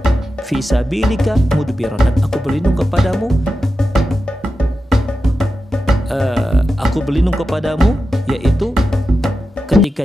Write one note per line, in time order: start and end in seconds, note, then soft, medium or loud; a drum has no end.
0.05 bombo rim loud
0.05 bombo low medium
0.05 cowbell medium
0.05 djembe slap medium
0.05 djembe tone medium
0.05 high conga medium
0.05 djembe bass medium
0.05 low conga medium
0.05 shekere medium
0.22 bombo rim soft
0.22 shekere soft
0.38 cowbell medium
0.38 high conga soft
0.54 bombo rim medium
0.54 djembe slap medium
0.54 djembe tone soft
0.54 high conga medium
0.54 shekere soft
0.70 bombo rim soft
0.70 bombo low medium
0.70 cowbell soft
0.70 low conga medium
0.86 djembe slap soft
1.03 bombo rim medium
1.03 cowbell soft
1.03 djembe slap medium
1.03 high conga medium
1.03 djembe bass medium
1.03 shekere medium
1.19 bombo rim soft
1.19 cowbell soft
1.19 djembe slap soft
1.19 djembe tone medium
1.19 djembe tone loud
1.35 bombo low medium
1.35 djembe slap soft
1.35 djembe bass medium
1.35 low conga medium
1.35 shekere soft
1.51 bombo rim medium
1.51 cowbell medium
1.51 djembe slap medium
1.51 high conga medium
1.68 djembe tone medium
1.83 cowbell medium
1.83 djembe slap soft
1.83 djembe tone soft
1.83 high conga soft
1.99 bombo rim medium
1.99 bombo low loud
1.99 cowbell medium
1.99 djembe slap medium
1.99 djembe tone loud
1.99 high conga medium
1.99 djembe bass medium
1.99 low conga medium
1.99 shekere medium
2.17 high conga soft
2.17 djembe bass medium
2.33 cowbell medium
2.33 djembe slap medium
2.48 bombo rim medium
2.48 djembe slap soft
2.48 djembe tone soft
2.48 djembe tone medium
2.48 high conga medium
2.65 bombo low medium
2.65 cowbell soft
2.65 low conga medium
2.81 djembe tone loud
2.96 bombo rim medium
2.96 cowbell medium
2.96 djembe slap medium
2.96 high conga medium
2.96 djembe bass medium
2.96 shekere medium
3.13 cowbell soft
3.13 djembe slap medium
3.13 djembe tone medium
3.30 bombo low medium
3.30 djembe tone medium
3.30 low conga medium
3.46 bombo rim medium
3.46 cowbell soft
3.46 djembe slap medium
3.46 high conga medium
3.63 djembe tone loud
3.79 cowbell soft
3.79 djembe slap soft
3.79 djembe tone medium
3.79 high conga soft
3.79 djembe bass medium
3.95 bombo rim medium
3.95 bombo low medium
3.95 cowbell medium
3.95 djembe slap medium
3.95 high conga medium
3.95 djembe bass medium
3.95 low conga medium
3.95 shekere medium
4.11 djembe tone medium
4.11 high conga soft
4.28 cowbell soft
4.44 bombo rim medium
4.44 djembe slap medium
4.44 high conga medium
4.44 djembe tone medium
4.60 bombo low medium
4.60 cowbell soft
4.60 low conga medium
4.92 bombo rim medium
4.92 cowbell soft
4.92 djembe slap medium
4.92 djembe tone loud
4.92 high conga medium
4.92 djembe bass medium
4.92 shekere medium
5.08 cowbell soft
5.08 djembe tone medium
5.24 bombo low medium
5.24 djembe tone medium
5.24 low conga medium
5.40 bombo rim medium
5.40 cowbell soft
5.40 djembe slap medium
5.40 djembe tone loud
5.40 high conga medium
5.72 cowbell soft
5.72 djembe slap soft
5.72 djembe tone medium
5.72 high conga soft
5.72 djembe tone medium
5.88 bombo rim loud
5.88 bombo low loud
5.88 cowbell soft
5.88 djembe slap medium
5.88 djembe tone loud
5.88 high conga medium
5.88 djembe bass medium
5.88 low conga medium
5.88 shekere medium
6.05 high conga soft
6.20 cowbell soft
6.20 djembe tone medium
6.36 bombo rim medium
6.36 djembe slap medium
6.36 djembe tone medium
6.36 djembe tone loud
6.36 high conga medium
6.52 bombo low loud
6.52 low conga medium
6.69 djembe tone medium
6.84 bombo rim medium
6.84 cowbell soft
6.84 djembe slap medium
6.84 high conga medium
6.84 djembe bass medium
6.84 shekere medium
7.01 cowbell soft
7.01 djembe tone medium
7.17 bombo low loud
7.17 low conga medium
7.33 bombo rim medium
7.33 cowbell soft
7.33 djembe slap medium
7.33 high conga medium
7.49 djembe slap medium
7.65 cowbell soft
7.65 djembe slap soft
7.65 djembe tone medium
7.65 high conga soft
7.80 bombo rim loud
7.80 bombo low loud
7.80 cowbell soft
7.80 djembe slap medium
7.80 djembe tone medium
7.80 high conga medium
7.80 djembe bass medium
7.80 low conga medium
7.80 shekere medium
7.98 bombo rim soft
8.13 bombo rim soft
8.13 cowbell soft
8.13 djembe tone loud
8.13 shekere soft
8.29 bombo rim medium
8.29 djembe slap medium
8.29 high conga medium
8.29 djembe tone medium
8.45 bombo rim soft
8.45 bombo low loud
8.45 cowbell soft
8.45 djembe tone loud
8.45 low conga medium
8.45 shekere soft
8.61 bombo rim soft
8.61 djembe slap soft
8.61 shekere soft
8.77 bombo rim loud
8.77 cowbell soft
8.77 djembe slap medium
8.77 high conga medium
8.77 djembe tone loud
8.77 djembe bass medium
8.77 shekere medium
8.92 cowbell soft
8.92 djembe tone medium
8.92 djembe tone loud
9.09 bombo rim soft
9.09 bombo low medium
9.09 high conga soft
9.09 low conga medium
9.24 bombo rim medium
9.24 cowbell soft
9.24 djembe slap loud
9.24 djembe slap medium
9.24 high conga medium
9.40 djembe slap soft
9.40 high conga soft
9.56 bombo rim soft
9.56 cowbell soft
9.56 djembe tone medium
9.72 9.84 G3 loud
9.72 bombo low medium
9.72 cowbell medium
9.72 djembe slap soft
9.72 high conga medium
9.72 djembe bass medium
9.72 low conga medium
9.72 shekere medium